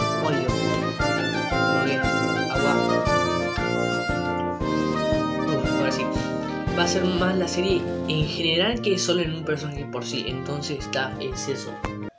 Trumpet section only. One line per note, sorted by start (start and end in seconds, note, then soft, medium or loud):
0.00 0.20 D5 loud
0.23 0.27 A#4 loud
0.31 0.47 A4 loud
0.47 0.80 C5 loud
0.82 0.99 D#5 loud
1.00 1.16 F5 loud
1.18 1.35 A5 loud
1.34 1.51 G5 loud
1.50 1.85 F5 loud
1.86 1.93 G5 loud
2.03 2.35 F5 loud
2.36 2.54 G5 loud
2.54 2.86 F5 loud
2.87 2.95 D#5 loud
3.05 3.53 D5 loud
3.57 4.43 F5 loud
4.60 4.92 C5 loud
4.95 5.35 D#5 loud
5.39 5.43 D5 loud
5.47 5.54 D#5 loud
5.65 5.80 F5 loud
5.81 5.89 D#5 loud
5.90 5.94 D5 medium
5.98 6.06 C5 medium
6.15 6.27 A#4 medium
6.41 6.49 A4 medium
6.48 6.65 G4 medium
6.66 7.14 G4 loud
7.16 8.20 F4 medium
8.73 9.05 D5 medium
9.08 9.24 C5 medium
9.23 9.31 A#4 medium
9.41 9.49 A4 medium
9.58 9.66 A#4 medium
9.75 9.83 A#4 medium
9.93 10.01 G4 medium
10.11 10.27 A4 soft
10.29 10.61 G4 medium
10.62 10.70 F4 medium
10.79 10.95 G#4 medium
10.98 11.15 G4 medium
11.14 11.32 F4 medium
11.32 11.48 G#4 medium
11.48 11.66 A#4 medium
11.68 11.84 G#4 medium
11.83 11.91 C5 medium
12.01 12.09 A#4 medium